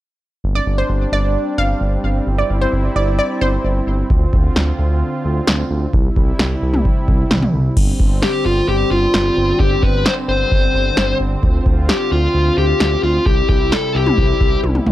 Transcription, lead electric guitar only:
8.23 8.44 G4 medium
8.46 8.68 F4 medium
8.69 8.91 G4 medium
8.91 9.60 F4 medium
9.60 9.84 G4 medium
9.83 10.06 B4 medium
10.06 10.12 C5 loud
10.29 11.16 C5 loud
11.89 12.12 G4 medium
12.12 12.57 F4 medium
12.58 13.03 G4 medium
13.03 13.25 F4 medium
13.26 13.48 G4 medium
13.49 13.73 G4 medium
13.72 13.96 A4 loud
13.95 14.60 G4 medium

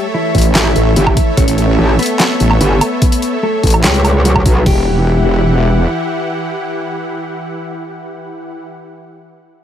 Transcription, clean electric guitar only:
0.14 0.49 E3 medium
0.14 0.49 E4 medium
0.55 0.90 E3 medium
0.55 0.90 E4 medium
0.96 1.31 E3 medium
0.96 1.31 E4 medium
1.37 1.91 C#4 medium
1.37 1.91 C#5 loud
1.99 2.53 B3 medium
1.99 2.53 B4 loud
2.61 3.35 B3 medium
2.61 3.35 B4 medium
3.43 3.77 A3 medium
3.43 3.77 A4 medium
3.84 4.18 G3 medium
3.84 4.18 G4 loud
4.25 4.60 F#3 medium
4.25 4.60 F#4 medium
4.66 8.64 G4 medium

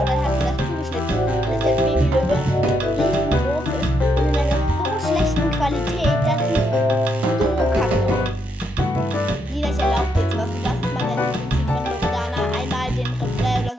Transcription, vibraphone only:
0.09 0.25 A5 loud
0.25 0.35 D5 medium
1.12 1.43 F#4 medium
1.12 1.43 C5 medium
1.12 1.43 D5 medium
1.12 1.43 F#5 medium
1.46 1.62 E4 medium
1.46 1.62 A4 medium
1.46 1.62 C5 medium
1.46 1.62 E5 medium
1.63 1.94 G4 medium
1.63 1.94 C5 medium
1.63 1.94 E5 medium
1.63 1.94 G5 loud
2.48 2.79 F#4 medium
2.48 2.79 D5 medium
2.48 2.79 D#5 medium
2.48 2.79 F#5 medium
2.82 2.98 E4 medium
2.82 2.98 A4 medium
2.82 2.98 B4 medium
2.82 2.98 E5 medium
2.99 3.30 G4 medium
2.99 3.30 D5 medium
2.99 3.30 E5 medium
2.99 3.30 G5 medium
4.02 4.18 A4 medium
4.18 4.35 A#4 medium
4.35 4.51 D5 medium
4.53 4.69 G5 medium
4.70 4.86 A#5 loud
4.88 5.03 A5 medium
5.04 5.14 D#5 loud
6.06 6.22 E5 medium
6.24 6.39 F5 medium
6.40 6.56 D5 medium
6.57 6.72 E5 medium
6.73 7.05 E5 medium
7.26 7.42 C5 medium
7.43 7.59 D5 medium
7.60 7.76 E5 loud
7.77 7.93 C5 medium
7.95 8.18 C5 medium

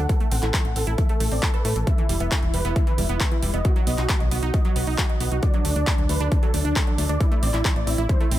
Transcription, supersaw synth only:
0.10 0.20 A4 medium
0.21 0.31 A4 medium
0.32 0.42 F#5 medium
0.43 0.53 A4 medium
0.54 0.64 A4 medium
0.65 0.75 F#5 medium
0.77 0.86 A4 medium
0.88 0.97 A4 medium
0.99 1.08 E5 medium
1.10 1.19 A4 medium
1.21 1.31 A4 medium
1.32 1.42 D5 medium
1.43 1.53 A4 medium
1.54 1.64 B4 medium
1.65 1.75 A4 medium
1.76 1.86 A4 medium
1.87 1.97 E5 loud
1.99 2.08 E4 medium
2.10 2.19 E4 medium
2.21 2.30 E5 medium
2.32 2.42 E4 medium
2.43 2.53 E4 medium
2.54 2.64 B4 medium
2.65 2.75 E4 medium
2.76 2.86 E4 medium
2.87 2.97 B4 medium
2.98 3.08 E4 medium
3.10 3.19 E4 medium
3.21 3.30 B4 medium
3.32 3.42 E4 medium
3.43 3.53 E4 medium
3.54 3.64 D#5 medium
3.65 3.75 F#4 medium
3.76 3.86 F#4 medium
3.87 3.97 D#5 medium
3.98 4.08 F#4 medium
4.10 4.19 F#4 medium
4.21 4.30 D#5 medium
4.32 4.42 F#4 medium
4.43 4.53 F#4 medium
4.54 4.64 D#5 medium
4.65 4.75 F#4 medium
4.76 4.86 F#4 medium
4.87 4.97 D#5 medium
4.99 5.08 F#4 medium
5.10 5.19 D#5 medium
5.21 5.31 F#4 medium
5.32 5.42 F#4 medium
5.43 5.53 D5 loud
5.54 5.64 D4 medium
5.65 5.75 D4 medium
5.76 5.86 D5 medium
5.87 5.97 D4 medium
5.98 6.08 D4 medium
6.09 6.19 B4 loud
6.20 6.30 D4 medium
6.32 6.41 D4 medium
6.43 6.53 A4 medium
6.54 6.64 D4 medium
6.65 6.75 D4 medium
6.76 6.86 A4 medium
6.87 6.97 D4 medium
6.98 7.08 D4 medium
7.09 7.19 D5 loud
7.21 7.30 E4 medium
7.32 7.42 E4 medium
7.43 7.53 D5 medium
7.54 7.64 E4 medium
7.65 7.75 E4 medium
7.76 7.86 D5 medium
7.87 7.97 E4 medium
7.98 8.08 E4 medium
8.10 8.19 C5 medium
8.21 8.30 E4 medium
8.32 8.38 E4 medium

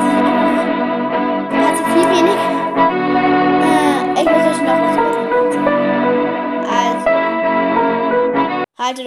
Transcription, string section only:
0.00 1.04 D3 loud
0.00 1.05 G3 loud
0.00 1.05 B3 loud
0.00 1.05 E4 loud
1.10 1.45 D3 medium
1.10 1.45 G3 medium
1.10 1.45 B3 medium
1.10 1.45 E4 medium
1.48 1.81 C#3 loud
1.48 1.81 F#3 medium
1.48 1.81 A#3 medium
1.48 1.82 E4 loud
1.83 2.65 C#3 loud
1.83 2.66 F#3 medium
1.83 2.66 A#3 medium
1.83 2.66 E4 loud
2.75 2.89 C#3 loud
2.75 2.88 F#3 loud
2.75 2.89 A#3 medium
2.75 2.89 E4 loud
2.89 4.19 D3 loud
2.89 4.19 F#3 loud
2.89 4.19 B3 medium
2.89 4.20 F#4 loud
4.26 4.60 D3 medium
4.26 4.60 G3 medium
4.26 4.60 B3 medium
4.26 4.60 E4 loud
4.62 5.45 D3 medium
4.62 5.45 G3 medium
4.62 5.45 B3 medium
4.62 5.45 E4 loud
5.50 6.63 D3 loud
5.50 6.63 G3 medium
5.50 6.63 B3 medium
5.50 6.63 E4 loud
6.68 7.03 D3 medium
6.68 7.03 G3 medium
6.68 7.03 B3 medium
6.68 7.03 E4 medium
7.06 7.39 C#3 medium
7.06 7.39 F#3 medium
7.06 7.40 A#3 medium
7.06 7.40 E4 loud
7.41 8.24 C#3 medium
7.41 8.24 F#3 medium
7.41 8.24 A#3 medium
7.41 8.24 E4 loud
8.33 8.47 C#3 loud
8.33 8.46 F#3 medium
8.33 8.47 A#3 medium
8.33 8.48 E4 loud
8.47 8.64 D3 loud
8.47 8.64 F#3 medium
8.47 8.64 B3 medium
8.47 8.64 F#4 loud

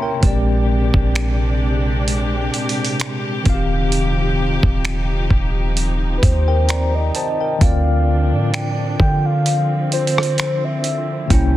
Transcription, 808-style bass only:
0.23 0.91 A#1 loud
0.94 2.50 A#1 loud
3.46 4.59 D#1 loud
4.63 5.28 D#1 loud
5.31 6.19 D#1 loud
6.23 7.11 D#2 loud
7.61 8.34 D2 loud
8.32 8.96 A2 medium
9.00 11.26 D3 loud
11.30 11.56 C2 loud

